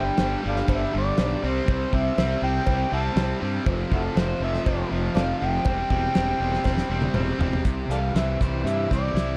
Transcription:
Already playing: G2 D3 G3 G5
0.17 G1 G2 D3 G3, snare, cowbell, crash
0.44 G1 G2 D3 G3
0.48 A4 D5 F5
0.56 snare
0.68 G1 G2 D3 G3, kick, cowbell, crash
0.75 E5
0.93 G1 G2 D3 G3
0.98 D5
1.17 B1 G2 D3 G3, snare, cowbell, crash
1.43 C2 C3 G3 C4
1.48 C5
1.68 C2 C3 G3 C4, kick, cowbell, crash
1.93 C2 C3 G3 C4 E5, kick
2.18 C2 C3 G3 C4, snare, cowbell, crash
2.42 C2 C3 G3 C4 G5
2.66 C2 C3 G3 C4, kick, cowbell, crash
2.91 C2 C3 G3 C4 E5 F#5 A5
3.16 C2 C3 G3 C4, snare, cowbell, crash
3.41 G2 C3 G3 C4
3.66 F1 F2 C3 F3, kick, cowbell, crash
3.90 F1 F2 C3 F3, kick
3.94 E4 F#4 A4
4.16 F1 F2 C3 F3 C5, snare, cowbell, crash
4.40 F1 F2 C3 F3 E5
4.54 snare
4.65 F1 F2 C3 F3, kick, cowbell, crash
4.90 F1 F2 C3 F3
5.15 F1 F2 C3 F3 A4 D5 F5, snare, cowbell, crash
5.38 F1 F2 C3 F3 G5
5.65 E1 C3 G3 C4, kick, cowbell, crash
5.90 E1 C3 G3 C4, kick
6.14 E1 C3 G3 C4, snare, cowbell, crash
6.39 E1 C3 G3 C4
6.53 snare
6.64 E1 C3 G3 C4, kick, snare, cowbell
6.77 snare
6.89 E1 C3 G3 C4
7.02 high tom
7.14 E1 C3 G3 C4, mid tom, cowbell
7.39 E1 C3 G3 C4, floor tom
7.53 floor tom
7.64 C2 C3, kick, closed hi-hat
7.89 C2 E3 G3 A4 D5 F5, closed hi-hat
8.14 C2 E3 C4 E5, snare, closed hi-hat
8.40 C2 E3 G3 C5, kick, closed hi-hat
8.64 G2 E3 G3 E5, closed hi-hat
8.90 C2 C4 D5, kick, closed hi-hat
9.14 C2 E4, snare, closed hi-hat

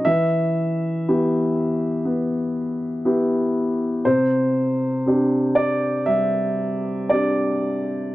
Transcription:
0.05 E3 E5
1.09 B3 E4 G4
2.05 B3
3.05 B3 E4 G4
4.05 C3 C5
5.06 C4 D4 G4
5.55 D5
6.06 G3 E5
7.09 C4 D4 G4 D5

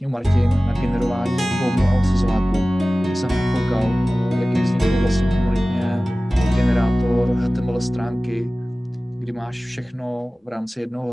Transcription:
0.24 F#1 F#2 G#4
0.51 C#4
0.75 F#3
1.02 C#4
1.26 F#4
1.38 G#4
1.51 F#3
1.77 F#1 F#2 F#4
2.03 C#4
2.28 F#3
2.54 C#4
2.80 D#4
3.04 F#3
3.29 B1 B2 F#4
3.56 B3
3.81 F#3
4.07 B3
4.31 D#4
4.55 F#3
4.79 F#1 F#2 F#3 A#3 E4 A#4
5.07 A#3
5.31 F#3
5.55 A#3
5.81 G#2
6.06 A#2
6.31 B1 B2
6.36 F#3
6.41 B3
6.46 D#4
6.51 F#4

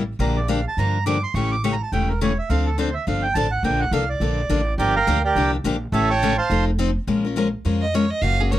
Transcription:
Already playing: A1
0.19 A#1 D3 F3 A#3 D4 G4 A#5
0.37 D5
0.48 D3 F3 A#3 D4 G4 F5
0.68 A5
0.77 G2 D3 F3 A#3 D4 G4 A#5
1.06 D3 F3 A#3 D4 G4 D6
1.23 C6
1.34 A1 C#3 E3 A3 C#4 G4 C#6
1.52 D6
1.64 C#3 E3 A3 C#4 G4 C#6
1.73 A#5
1.83 A5
1.92 E1 C#3 E3 A3 C#4 G4 G5
2.09 A#4
2.21 C#3 E3 A3 C#4 G4 C#5
2.39 E5
2.50 D2 D3 F3 C4 D4 A4 F5
2.66 A4
2.78 D3 F3 C4 D4 A4 C5
2.94 E5
3.07 G1 D3 F3 C4 D4 A4 F5
3.22 G5
3.34 A1 D3 F3 C4 D4 A4 A5
3.51 F#5
3.63 A#1 D3 F3 A#3 D4 A4 G5
3.80 F#5
3.91 C2 D3 F3 A#3 D4 A4 F5
4.09 D5
4.20 A#1 D3 F3 A#3 D4 A4
4.49 A1 D3 F3 A#3 D4 A4
4.78 G1 D3 F3 A#3 D4 G4 A#4 D5 G5
4.96 A#4 F5 G5 A#5
5.07 D2 D3 F3 A#3 D4 G4
5.25 G4 A#4 D5 G5
5.35 C2 D3 F3 A#3 D4 G4
5.64 A#1 D3 F3 A#3 D4 G4
5.92 A1 C#3 E3 A3 C#4 G4 A4 C#5 E5 A5
6.10 C#5 G5 A5 C#6
6.23 C#3 E3 A3 C#4 G4
6.38 C5 F5 A5 C6
6.50 F1 F3 C4 D#4 A4
6.79 F3 C4 D#4 A4
7.07 A#1 F3 G#3 C#4 F4 A#4
7.25 C#4 F4 A#4
7.36 F3 G#3 C#4 F4 A#4
7.65 F2 F3 G#3 C#4 F4 A#4
7.82 D#5
7.94 F3 G#3 C#4 F4 A#4 C#5
8.10 D#5
8.21 F#1 C#3 F3 A#3 C#4 F#4 F5
8.40 A#3 C#4 F#4 G#4
8.51 C#3 F3 A#3 C#4 F#4 C#5

